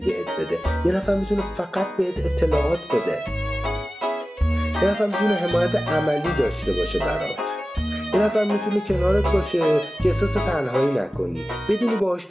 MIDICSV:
0, 0, Header, 1, 4, 480
1, 0, Start_track
1, 0, Key_signature, 4, "minor"
1, 0, Tempo, 374065
1, 1319, Time_signature, 3, 2, 24, 8
1, 15396, End_track
2, 0, Start_track
2, 0, Title_t, "Violin"
2, 0, Program_c, 0, 40
2, 0, Note_on_c, 0, 70, 90
2, 114, Note_on_c, 0, 73, 81
2, 133, Note_off_c, 0, 70, 0
2, 344, Note_on_c, 0, 75, 70
2, 363, Note_off_c, 0, 73, 0
2, 623, Note_on_c, 0, 73, 83
2, 642, Note_off_c, 0, 75, 0
2, 833, Note_on_c, 0, 71, 73
2, 852, Note_off_c, 0, 73, 0
2, 1154, Note_on_c, 0, 70, 67
2, 1173, Note_off_c, 0, 71, 0
2, 1313, Note_off_c, 0, 70, 0
2, 1321, Note_on_c, 0, 68, 73
2, 2231, Note_off_c, 0, 68, 0
2, 2555, Note_on_c, 0, 70, 65
2, 2783, Note_on_c, 0, 71, 84
2, 2802, Note_off_c, 0, 70, 0
2, 3250, Note_off_c, 0, 71, 0
2, 3258, Note_on_c, 0, 73, 77
2, 3518, Note_on_c, 0, 75, 74
2, 3537, Note_off_c, 0, 73, 0
2, 3721, Note_on_c, 0, 76, 87
2, 3740, Note_off_c, 0, 75, 0
2, 4181, Note_on_c, 0, 73, 103
2, 4200, Note_off_c, 0, 76, 0
2, 4683, Note_on_c, 0, 78, 83
2, 4702, Note_off_c, 0, 73, 0
2, 5141, Note_on_c, 0, 76, 76
2, 5161, Note_off_c, 0, 78, 0
2, 5399, Note_on_c, 0, 71, 80
2, 5418, Note_off_c, 0, 76, 0
2, 5607, Note_on_c, 0, 73, 102
2, 5626, Note_off_c, 0, 71, 0
2, 6082, Note_on_c, 0, 75, 90
2, 6101, Note_off_c, 0, 73, 0
2, 6337, Note_on_c, 0, 77, 87
2, 6356, Note_off_c, 0, 75, 0
2, 6554, Note_off_c, 0, 77, 0
2, 6561, Note_on_c, 0, 79, 107
2, 7034, Note_on_c, 0, 75, 95
2, 7053, Note_off_c, 0, 79, 0
2, 7534, Note_on_c, 0, 79, 89
2, 7553, Note_off_c, 0, 75, 0
2, 8007, Note_on_c, 0, 77, 76
2, 8026, Note_off_c, 0, 79, 0
2, 8262, Note_on_c, 0, 73, 78
2, 8281, Note_off_c, 0, 77, 0
2, 8485, Note_on_c, 0, 75, 104
2, 8504, Note_off_c, 0, 73, 0
2, 8984, Note_on_c, 0, 76, 82
2, 9003, Note_off_c, 0, 75, 0
2, 9240, Note_on_c, 0, 78, 95
2, 9259, Note_off_c, 0, 76, 0
2, 9455, Note_off_c, 0, 78, 0
2, 9463, Note_on_c, 0, 80, 78
2, 9727, Note_on_c, 0, 73, 86
2, 9746, Note_off_c, 0, 80, 0
2, 9940, Note_on_c, 0, 75, 103
2, 9959, Note_off_c, 0, 73, 0
2, 10440, Note_on_c, 0, 76, 84
2, 10460, Note_off_c, 0, 75, 0
2, 10701, Note_on_c, 0, 78, 95
2, 10721, Note_off_c, 0, 76, 0
2, 10909, Note_on_c, 0, 80, 101
2, 10929, Note_off_c, 0, 78, 0
2, 11169, Note_on_c, 0, 68, 85
2, 11188, Note_off_c, 0, 80, 0
2, 11395, Note_off_c, 0, 68, 0
2, 11410, Note_on_c, 0, 71, 97
2, 11886, Note_on_c, 0, 73, 83
2, 11905, Note_off_c, 0, 71, 0
2, 12142, Note_on_c, 0, 75, 80
2, 12161, Note_off_c, 0, 73, 0
2, 12361, Note_on_c, 0, 76, 89
2, 12380, Note_off_c, 0, 75, 0
2, 12607, Note_on_c, 0, 75, 79
2, 12626, Note_off_c, 0, 76, 0
2, 12817, Note_off_c, 0, 75, 0
2, 12824, Note_on_c, 0, 73, 84
2, 14011, Note_off_c, 0, 73, 0
2, 14571, Note_on_c, 0, 70, 74
2, 14783, Note_on_c, 0, 75, 75
2, 14802, Note_off_c, 0, 70, 0
2, 15164, Note_on_c, 0, 73, 82
2, 15184, Note_off_c, 0, 75, 0
2, 15279, Note_on_c, 0, 71, 84
2, 15298, Note_off_c, 0, 73, 0
2, 15396, Note_off_c, 0, 71, 0
2, 15396, End_track
3, 0, Start_track
3, 0, Title_t, "Five-string banjo"
3, 0, Program_c, 1, 105
3, 342, Note_on_c, 1, 61, 57
3, 353, Note_on_c, 1, 63, 61
3, 359, Note_on_c, 1, 68, 55
3, 367, Note_on_c, 1, 70, 57
3, 614, Note_off_c, 1, 61, 0
3, 620, Note_off_c, 1, 63, 0
3, 623, Note_off_c, 1, 68, 0
3, 624, Note_off_c, 1, 70, 0
3, 819, Note_on_c, 1, 61, 57
3, 829, Note_on_c, 1, 63, 58
3, 834, Note_on_c, 1, 67, 55
3, 841, Note_on_c, 1, 70, 74
3, 1091, Note_off_c, 1, 61, 0
3, 1096, Note_off_c, 1, 63, 0
3, 1098, Note_off_c, 1, 67, 0
3, 1100, Note_off_c, 1, 70, 0
3, 1772, Note_on_c, 1, 59, 51
3, 1777, Note_on_c, 1, 63, 46
3, 1785, Note_on_c, 1, 66, 50
3, 1793, Note_on_c, 1, 68, 53
3, 2048, Note_off_c, 1, 59, 0
3, 2051, Note_off_c, 1, 63, 0
3, 2052, Note_off_c, 1, 66, 0
3, 2058, Note_off_c, 1, 68, 0
3, 2260, Note_on_c, 1, 59, 67
3, 2272, Note_on_c, 1, 63, 65
3, 2281, Note_on_c, 1, 66, 55
3, 2283, Note_on_c, 1, 68, 61
3, 2537, Note_off_c, 1, 59, 0
3, 2544, Note_off_c, 1, 63, 0
3, 2545, Note_off_c, 1, 68, 0
3, 2547, Note_off_c, 1, 66, 0
3, 3225, Note_on_c, 1, 59, 60
3, 3234, Note_on_c, 1, 61, 52
3, 3236, Note_on_c, 1, 64, 55
3, 3249, Note_on_c, 1, 68, 67
3, 3502, Note_off_c, 1, 59, 0
3, 3506, Note_off_c, 1, 61, 0
3, 3506, Note_off_c, 1, 64, 0
3, 3514, Note_off_c, 1, 68, 0
3, 3720, Note_on_c, 1, 59, 64
3, 3728, Note_on_c, 1, 61, 56
3, 3734, Note_on_c, 1, 64, 55
3, 3740, Note_on_c, 1, 68, 71
3, 3987, Note_off_c, 1, 59, 0
3, 3991, Note_off_c, 1, 61, 0
3, 3994, Note_off_c, 1, 64, 0
3, 3996, Note_off_c, 1, 68, 0
3, 4667, Note_on_c, 1, 59, 65
3, 4675, Note_on_c, 1, 61, 55
3, 4684, Note_on_c, 1, 64, 57
3, 4686, Note_on_c, 1, 68, 69
3, 4937, Note_off_c, 1, 59, 0
3, 4939, Note_off_c, 1, 61, 0
3, 4945, Note_off_c, 1, 64, 0
3, 4945, Note_off_c, 1, 68, 0
3, 5149, Note_on_c, 1, 59, 71
3, 5158, Note_on_c, 1, 61, 57
3, 5164, Note_on_c, 1, 64, 61
3, 5172, Note_on_c, 1, 68, 68
3, 5416, Note_off_c, 1, 59, 0
3, 5421, Note_off_c, 1, 61, 0
3, 5423, Note_off_c, 1, 64, 0
3, 5428, Note_off_c, 1, 68, 0
3, 6089, Note_on_c, 1, 58, 61
3, 6093, Note_on_c, 1, 61, 58
3, 6099, Note_on_c, 1, 63, 58
3, 6105, Note_on_c, 1, 67, 74
3, 6361, Note_off_c, 1, 61, 0
3, 6362, Note_off_c, 1, 58, 0
3, 6366, Note_off_c, 1, 63, 0
3, 6369, Note_off_c, 1, 67, 0
3, 6577, Note_on_c, 1, 58, 71
3, 6587, Note_on_c, 1, 61, 64
3, 6592, Note_on_c, 1, 63, 71
3, 6594, Note_on_c, 1, 67, 81
3, 6844, Note_off_c, 1, 58, 0
3, 6849, Note_off_c, 1, 61, 0
3, 6849, Note_off_c, 1, 63, 0
3, 6852, Note_off_c, 1, 67, 0
3, 7520, Note_on_c, 1, 58, 53
3, 7524, Note_on_c, 1, 61, 55
3, 7534, Note_on_c, 1, 63, 50
3, 7540, Note_on_c, 1, 67, 69
3, 7796, Note_off_c, 1, 58, 0
3, 7799, Note_off_c, 1, 61, 0
3, 7801, Note_off_c, 1, 63, 0
3, 7807, Note_off_c, 1, 67, 0
3, 8012, Note_on_c, 1, 58, 60
3, 8021, Note_on_c, 1, 61, 51
3, 8030, Note_on_c, 1, 63, 59
3, 8030, Note_on_c, 1, 67, 76
3, 8289, Note_off_c, 1, 58, 0
3, 8294, Note_off_c, 1, 61, 0
3, 8297, Note_off_c, 1, 63, 0
3, 8299, Note_off_c, 1, 67, 0
3, 8987, Note_on_c, 1, 60, 59
3, 8991, Note_on_c, 1, 63, 63
3, 9003, Note_on_c, 1, 66, 57
3, 9008, Note_on_c, 1, 68, 67
3, 9264, Note_off_c, 1, 60, 0
3, 9265, Note_off_c, 1, 63, 0
3, 9272, Note_off_c, 1, 66, 0
3, 9275, Note_off_c, 1, 68, 0
3, 9467, Note_on_c, 1, 60, 70
3, 9472, Note_on_c, 1, 63, 61
3, 9478, Note_on_c, 1, 66, 61
3, 9484, Note_on_c, 1, 68, 74
3, 9744, Note_off_c, 1, 60, 0
3, 9747, Note_off_c, 1, 63, 0
3, 9751, Note_off_c, 1, 66, 0
3, 9751, Note_off_c, 1, 68, 0
3, 10427, Note_on_c, 1, 60, 64
3, 10437, Note_on_c, 1, 63, 62
3, 10447, Note_on_c, 1, 66, 57
3, 10448, Note_on_c, 1, 68, 69
3, 10699, Note_off_c, 1, 60, 0
3, 10705, Note_off_c, 1, 63, 0
3, 10708, Note_off_c, 1, 66, 0
3, 10710, Note_off_c, 1, 68, 0
3, 10901, Note_on_c, 1, 60, 70
3, 10908, Note_on_c, 1, 63, 59
3, 10915, Note_on_c, 1, 66, 59
3, 10920, Note_on_c, 1, 68, 65
3, 11175, Note_off_c, 1, 60, 0
3, 11176, Note_off_c, 1, 63, 0
3, 11181, Note_off_c, 1, 66, 0
3, 11184, Note_off_c, 1, 68, 0
3, 11858, Note_on_c, 1, 59, 59
3, 11863, Note_on_c, 1, 61, 56
3, 11872, Note_on_c, 1, 64, 69
3, 11879, Note_on_c, 1, 68, 79
3, 12127, Note_off_c, 1, 59, 0
3, 12130, Note_off_c, 1, 61, 0
3, 12135, Note_off_c, 1, 64, 0
3, 12137, Note_off_c, 1, 68, 0
3, 12329, Note_on_c, 1, 59, 62
3, 12335, Note_on_c, 1, 61, 55
3, 12343, Note_on_c, 1, 64, 63
3, 12355, Note_on_c, 1, 68, 79
3, 12599, Note_off_c, 1, 59, 0
3, 12602, Note_off_c, 1, 61, 0
3, 12607, Note_off_c, 1, 64, 0
3, 12612, Note_off_c, 1, 68, 0
3, 13293, Note_on_c, 1, 59, 69
3, 13299, Note_on_c, 1, 61, 58
3, 13306, Note_on_c, 1, 64, 59
3, 13319, Note_on_c, 1, 68, 77
3, 13567, Note_off_c, 1, 59, 0
3, 13570, Note_off_c, 1, 61, 0
3, 13573, Note_off_c, 1, 64, 0
3, 13579, Note_off_c, 1, 68, 0
3, 13781, Note_on_c, 1, 59, 74
3, 13790, Note_on_c, 1, 61, 70
3, 13801, Note_on_c, 1, 64, 70
3, 13805, Note_on_c, 1, 68, 84
3, 14056, Note_off_c, 1, 59, 0
3, 14060, Note_off_c, 1, 61, 0
3, 14066, Note_off_c, 1, 68, 0
3, 14067, Note_off_c, 1, 64, 0
3, 14748, Note_on_c, 1, 59, 59
3, 14754, Note_on_c, 1, 63, 49
3, 14759, Note_on_c, 1, 66, 47
3, 14763, Note_on_c, 1, 70, 68
3, 15027, Note_off_c, 1, 59, 0
3, 15029, Note_off_c, 1, 63, 0
3, 15032, Note_off_c, 1, 66, 0
3, 15033, Note_off_c, 1, 70, 0
3, 15234, Note_on_c, 1, 59, 61
3, 15243, Note_on_c, 1, 63, 54
3, 15248, Note_on_c, 1, 66, 60
3, 15251, Note_on_c, 1, 70, 67
3, 15396, Note_off_c, 1, 59, 0
3, 15396, Note_off_c, 1, 63, 0
3, 15396, Note_off_c, 1, 66, 0
3, 15396, Note_off_c, 1, 70, 0
3, 15396, End_track
4, 0, Start_track
4, 0, Title_t, "Upright bass"
4, 0, Program_c, 2, 32
4, 838, Note_on_c, 2, 39, 87
4, 1148, Note_off_c, 2, 39, 0
4, 1316, Note_on_c, 2, 32, 84
4, 1943, Note_off_c, 2, 32, 0
4, 2773, Note_on_c, 2, 37, 84
4, 3398, Note_off_c, 2, 37, 0
4, 4195, Note_on_c, 2, 32, 99
4, 4820, Note_off_c, 2, 32, 0
4, 5656, Note_on_c, 2, 39, 100
4, 6269, Note_off_c, 2, 39, 0
4, 7070, Note_on_c, 2, 34, 101
4, 7696, Note_off_c, 2, 34, 0
4, 8027, Note_on_c, 2, 36, 74
4, 8270, Note_off_c, 2, 36, 0
4, 8280, Note_on_c, 2, 34, 71
4, 8490, Note_off_c, 2, 34, 0
4, 8503, Note_on_c, 2, 32, 84
4, 9142, Note_off_c, 2, 32, 0
4, 9967, Note_on_c, 2, 39, 101
4, 10589, Note_off_c, 2, 39, 0
4, 11406, Note_on_c, 2, 37, 91
4, 12022, Note_off_c, 2, 37, 0
4, 12827, Note_on_c, 2, 32, 97
4, 13457, Note_off_c, 2, 32, 0
4, 14284, Note_on_c, 2, 35, 83
4, 14917, Note_off_c, 2, 35, 0
4, 15396, End_track
0, 0, End_of_file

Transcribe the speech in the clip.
بهت بده. یه نفر می‌تونه فقط بهت اطلاعات بده. یه نفر می‌تونه حمایت عملی داشته باشه برات. یه نفر می‌تونه کنارت باشه که احساس تنهایی نکنی. بدونی باهاش